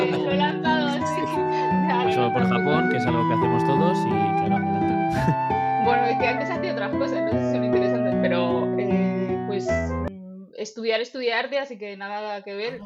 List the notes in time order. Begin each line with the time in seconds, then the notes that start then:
Already playing: D#3 F#3 F#4 B4
0.30 F#3
0.65 B3
1.00 D#3 B5
1.34 F#4 A5
1.71 F#3
2.03 F#4 G5
2.37 F#3 F#5
2.72 B3
3.07 E3 B5
3.41 G4 A5
3.76 G3
4.11 G4 G5
4.46 G3 G5
4.56 F#5
4.62 G5
4.81 E4
5.16 C3 A5
5.50 A4 G5
5.84 A3
6.19 A4 F#5
6.37 E5
6.55 A3 D5
6.92 E4 C5
7.15 E5
7.31 B2 D#5
7.73 F#4
8.12 F#3
8.50 F#4
8.90 F#3
9.29 F#4
9.66 E2 E5
9.88 C5
10.04 D5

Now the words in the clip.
lanzado así. Sí. Pasó por Japón, que es algo que hacemos todos y claro, adelante. Bueno, es que antes hacía otras cosas, no sé si son interesantes, pero eh, pues mm, estudiar, estudiar arte, así que nada que ver.